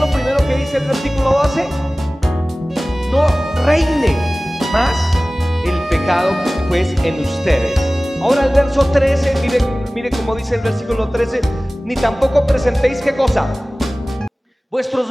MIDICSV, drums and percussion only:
0, 0, Header, 1, 2, 480
1, 0, Start_track
1, 0, Tempo, 526316
1, 348, Time_signature, 7, 3, 24, 8
1, 13021, End_track
2, 0, Start_track
2, 0, Title_t, "Drums"
2, 112, Note_on_c, 9, 36, 67
2, 113, Note_on_c, 9, 42, 63
2, 203, Note_off_c, 9, 36, 0
2, 204, Note_off_c, 9, 42, 0
2, 353, Note_on_c, 9, 36, 110
2, 354, Note_on_c, 9, 42, 81
2, 444, Note_off_c, 9, 36, 0
2, 445, Note_off_c, 9, 42, 0
2, 604, Note_on_c, 9, 42, 57
2, 695, Note_off_c, 9, 42, 0
2, 842, Note_on_c, 9, 42, 77
2, 852, Note_on_c, 9, 38, 106
2, 933, Note_off_c, 9, 42, 0
2, 943, Note_off_c, 9, 38, 0
2, 1077, Note_on_c, 9, 36, 64
2, 1086, Note_on_c, 9, 42, 57
2, 1168, Note_off_c, 9, 36, 0
2, 1178, Note_off_c, 9, 42, 0
2, 1316, Note_on_c, 9, 36, 106
2, 1320, Note_on_c, 9, 42, 79
2, 1407, Note_off_c, 9, 36, 0
2, 1411, Note_off_c, 9, 42, 0
2, 1560, Note_on_c, 9, 42, 58
2, 1570, Note_on_c, 9, 38, 34
2, 1651, Note_off_c, 9, 42, 0
2, 1661, Note_off_c, 9, 38, 0
2, 1804, Note_on_c, 9, 42, 56
2, 1814, Note_on_c, 9, 38, 32
2, 1895, Note_off_c, 9, 42, 0
2, 1905, Note_off_c, 9, 38, 0
2, 2034, Note_on_c, 9, 36, 113
2, 2034, Note_on_c, 9, 42, 80
2, 2125, Note_off_c, 9, 42, 0
2, 2126, Note_off_c, 9, 36, 0
2, 2274, Note_on_c, 9, 42, 54
2, 2365, Note_off_c, 9, 42, 0
2, 2514, Note_on_c, 9, 42, 75
2, 2524, Note_on_c, 9, 38, 100
2, 2605, Note_off_c, 9, 42, 0
2, 2615, Note_off_c, 9, 38, 0
2, 2761, Note_on_c, 9, 42, 60
2, 2853, Note_off_c, 9, 42, 0
2, 2995, Note_on_c, 9, 36, 100
2, 2999, Note_on_c, 9, 42, 80
2, 3009, Note_on_c, 9, 38, 34
2, 3086, Note_off_c, 9, 36, 0
2, 3090, Note_off_c, 9, 42, 0
2, 3100, Note_off_c, 9, 38, 0
2, 3244, Note_on_c, 9, 42, 64
2, 3336, Note_off_c, 9, 42, 0
2, 3475, Note_on_c, 9, 36, 67
2, 3482, Note_on_c, 9, 42, 67
2, 3566, Note_off_c, 9, 36, 0
2, 3573, Note_off_c, 9, 42, 0
2, 3715, Note_on_c, 9, 36, 115
2, 3723, Note_on_c, 9, 42, 87
2, 3806, Note_off_c, 9, 36, 0
2, 3814, Note_off_c, 9, 42, 0
2, 3958, Note_on_c, 9, 42, 60
2, 4049, Note_off_c, 9, 42, 0
2, 4197, Note_on_c, 9, 42, 82
2, 4207, Note_on_c, 9, 38, 108
2, 4288, Note_off_c, 9, 42, 0
2, 4298, Note_off_c, 9, 38, 0
2, 4436, Note_on_c, 9, 36, 70
2, 4445, Note_on_c, 9, 42, 60
2, 4527, Note_off_c, 9, 36, 0
2, 4536, Note_off_c, 9, 42, 0
2, 4676, Note_on_c, 9, 36, 103
2, 4681, Note_on_c, 9, 42, 78
2, 4691, Note_on_c, 9, 38, 34
2, 4767, Note_off_c, 9, 36, 0
2, 4772, Note_off_c, 9, 42, 0
2, 4782, Note_off_c, 9, 38, 0
2, 4928, Note_on_c, 9, 42, 60
2, 4938, Note_on_c, 9, 38, 34
2, 5019, Note_off_c, 9, 42, 0
2, 5029, Note_off_c, 9, 38, 0
2, 5159, Note_on_c, 9, 42, 61
2, 5250, Note_off_c, 9, 42, 0
2, 5398, Note_on_c, 9, 36, 106
2, 5401, Note_on_c, 9, 42, 77
2, 5489, Note_off_c, 9, 36, 0
2, 5492, Note_off_c, 9, 42, 0
2, 5642, Note_on_c, 9, 42, 54
2, 5733, Note_off_c, 9, 42, 0
2, 5885, Note_on_c, 9, 42, 68
2, 5895, Note_on_c, 9, 38, 106
2, 5976, Note_off_c, 9, 42, 0
2, 5986, Note_off_c, 9, 38, 0
2, 6119, Note_on_c, 9, 42, 55
2, 6129, Note_on_c, 9, 38, 32
2, 6210, Note_off_c, 9, 42, 0
2, 6220, Note_off_c, 9, 38, 0
2, 6359, Note_on_c, 9, 36, 101
2, 6363, Note_on_c, 9, 42, 73
2, 6373, Note_on_c, 9, 38, 34
2, 6450, Note_off_c, 9, 36, 0
2, 6454, Note_off_c, 9, 42, 0
2, 6464, Note_off_c, 9, 38, 0
2, 6605, Note_on_c, 9, 42, 57
2, 6615, Note_on_c, 9, 38, 34
2, 6696, Note_off_c, 9, 42, 0
2, 6706, Note_off_c, 9, 38, 0
2, 6840, Note_on_c, 9, 36, 71
2, 6845, Note_on_c, 9, 42, 64
2, 6932, Note_off_c, 9, 36, 0
2, 6936, Note_off_c, 9, 42, 0
2, 7079, Note_on_c, 9, 36, 109
2, 7081, Note_on_c, 9, 42, 80
2, 7171, Note_off_c, 9, 36, 0
2, 7172, Note_off_c, 9, 42, 0
2, 7330, Note_on_c, 9, 42, 57
2, 7421, Note_off_c, 9, 42, 0
2, 7563, Note_on_c, 9, 42, 82
2, 7574, Note_on_c, 9, 38, 100
2, 7655, Note_off_c, 9, 42, 0
2, 7665, Note_off_c, 9, 38, 0
2, 7797, Note_on_c, 9, 36, 72
2, 7802, Note_on_c, 9, 42, 65
2, 7888, Note_off_c, 9, 36, 0
2, 7894, Note_off_c, 9, 42, 0
2, 8034, Note_on_c, 9, 42, 83
2, 8035, Note_on_c, 9, 36, 98
2, 8044, Note_on_c, 9, 38, 35
2, 8125, Note_off_c, 9, 42, 0
2, 8126, Note_off_c, 9, 36, 0
2, 8135, Note_off_c, 9, 38, 0
2, 8272, Note_on_c, 9, 42, 68
2, 8363, Note_off_c, 9, 42, 0
2, 8409, Note_on_c, 9, 38, 58
2, 8500, Note_off_c, 9, 38, 0
2, 8525, Note_on_c, 9, 38, 71
2, 8617, Note_off_c, 9, 38, 0
2, 8646, Note_on_c, 9, 38, 91
2, 8737, Note_off_c, 9, 38, 0
2, 8753, Note_on_c, 9, 36, 101
2, 8758, Note_on_c, 9, 42, 76
2, 8844, Note_off_c, 9, 36, 0
2, 8849, Note_off_c, 9, 42, 0
2, 8995, Note_on_c, 9, 42, 54
2, 9086, Note_off_c, 9, 42, 0
2, 9225, Note_on_c, 9, 42, 71
2, 9235, Note_on_c, 9, 38, 98
2, 9316, Note_off_c, 9, 42, 0
2, 9326, Note_off_c, 9, 38, 0
2, 9473, Note_on_c, 9, 42, 55
2, 9564, Note_off_c, 9, 42, 0
2, 9715, Note_on_c, 9, 42, 75
2, 9806, Note_off_c, 9, 42, 0
2, 9950, Note_on_c, 9, 42, 56
2, 10041, Note_off_c, 9, 42, 0
2, 10187, Note_on_c, 9, 42, 55
2, 10278, Note_off_c, 9, 42, 0
2, 10427, Note_on_c, 9, 42, 78
2, 10428, Note_on_c, 9, 36, 107
2, 10518, Note_off_c, 9, 42, 0
2, 10520, Note_off_c, 9, 36, 0
2, 10666, Note_on_c, 9, 42, 57
2, 10757, Note_off_c, 9, 42, 0
2, 10905, Note_on_c, 9, 42, 78
2, 10915, Note_on_c, 9, 38, 93
2, 10996, Note_off_c, 9, 42, 0
2, 11006, Note_off_c, 9, 38, 0
2, 11144, Note_on_c, 9, 42, 64
2, 11235, Note_off_c, 9, 42, 0
2, 11384, Note_on_c, 9, 42, 77
2, 11389, Note_on_c, 9, 36, 97
2, 11476, Note_off_c, 9, 42, 0
2, 11480, Note_off_c, 9, 36, 0
2, 11625, Note_on_c, 9, 42, 61
2, 11629, Note_on_c, 9, 36, 67
2, 11635, Note_on_c, 9, 38, 33
2, 11716, Note_off_c, 9, 42, 0
2, 11721, Note_off_c, 9, 36, 0
2, 11726, Note_off_c, 9, 38, 0
2, 11869, Note_on_c, 9, 42, 61
2, 11961, Note_off_c, 9, 42, 0
2, 12103, Note_on_c, 9, 42, 80
2, 12108, Note_on_c, 9, 36, 111
2, 12194, Note_off_c, 9, 42, 0
2, 12200, Note_off_c, 9, 36, 0
2, 12352, Note_on_c, 9, 42, 60
2, 12443, Note_off_c, 9, 42, 0
2, 12584, Note_on_c, 9, 42, 74
2, 12594, Note_on_c, 9, 38, 101
2, 12675, Note_off_c, 9, 42, 0
2, 12685, Note_off_c, 9, 38, 0
2, 12833, Note_on_c, 9, 42, 55
2, 12843, Note_on_c, 9, 38, 34
2, 12924, Note_off_c, 9, 42, 0
2, 12934, Note_off_c, 9, 38, 0
2, 13021, End_track
0, 0, End_of_file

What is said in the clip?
lo primero que dice el versículo 12? No reine más el pecado pues en ustedes. Ahora el verso 13, mire, mire cómo dice el versículo 13, ni tampoco presentéis qué cosa, vuestros